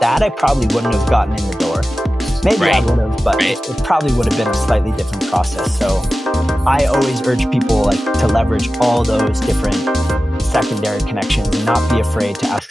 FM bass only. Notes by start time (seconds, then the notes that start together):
0.17 F1
0.47 F1
0.62 C2
0.93 C2
2.28 F1
2.43 C2
2.73 C2
3.18 F1
3.78 F1
4.08 F1
4.23 C2
4.53 C2
5.89 G#1
6.04 D#1
6.34 D#2
6.79 G#1
7.39 G#1
7.69 G#1
7.84 D#1
8.14 D#2
9.50 G#1
9.65 D#1
9.95 D#2
10.40 G#1
11.00 G#1
11.30 G#1
11.45 D#1
11.75 D#2